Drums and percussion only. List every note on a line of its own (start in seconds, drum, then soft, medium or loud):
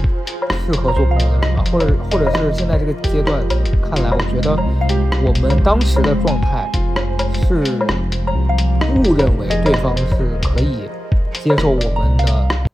0.04 kick loud
0.27 closed hi-hat medium
0.42 low woodblock medium
0.50 cross-stick loud
0.73 closed hi-hat medium
0.88 low woodblock soft
1.20 closed hi-hat medium
1.43 cross-stick loud
1.57 kick loud
1.66 closed hi-hat medium
1.80 closed hi-hat soft
1.80 low woodblock soft
1.89 kick loud
2.11 closed hi-hat soft
2.27 low woodblock medium
2.35 cross-stick loud
2.58 closed hi-hat medium
2.73 kick loud
2.73 low woodblock soft
3.04 kick medium
3.04 closed hi-hat soft
3.27 cross-stick loud
3.27 low woodblock medium
3.50 closed hi-hat medium
3.50 low woodblock medium
3.65 closed hi-hat soft
3.73 kick loud
3.96 closed hi-hat soft
4.12 low woodblock medium
4.20 cross-stick loud
4.43 closed hi-hat soft
4.58 low woodblock soft
4.89 closed hi-hat soft
5.12 cross-stick loud
5.27 kick loud
5.35 closed hi-hat medium
5.50 closed hi-hat soft
5.50 low woodblock medium
5.58 kick loud
5.81 closed hi-hat soft
5.96 low woodblock medium
6.04 cross-stick loud
6.27 closed hi-hat medium
6.42 kick loud
6.74 kick medium
6.74 closed hi-hat soft
6.96 cross-stick loud
6.96 low woodblock medium
7.19 closed hi-hat medium
7.19 low woodblock medium
7.34 closed hi-hat soft
7.43 kick loud
7.65 closed hi-hat medium
7.81 low woodblock medium
7.89 cross-stick loud
8.12 closed hi-hat medium
8.27 low woodblock soft
8.58 closed hi-hat medium
8.81 cross-stick loud
8.96 kick loud
9.05 closed hi-hat medium
9.19 closed hi-hat soft
9.19 low woodblock medium
9.27 kick loud
9.51 closed hi-hat medium
9.66 closed hi-hat soft
9.66 low woodblock medium
9.74 cross-stick loud
9.97 closed hi-hat medium
10.11 kick medium
10.11 low woodblock soft
10.43 kick medium
10.43 closed hi-hat medium
10.58 closed hi-hat soft
11.12 kick loud
11.35 closed hi-hat medium
11.50 low woodblock medium
11.58 cross-stick loud
11.81 closed hi-hat medium
12.19 closed hi-hat soft
12.27 closed hi-hat medium
12.50 cross-stick loud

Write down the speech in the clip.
适合做朋友的人嘛，或者或者是现在这个阶段看来，我觉得我们当时的状态是误认为对方是可以接受我们的。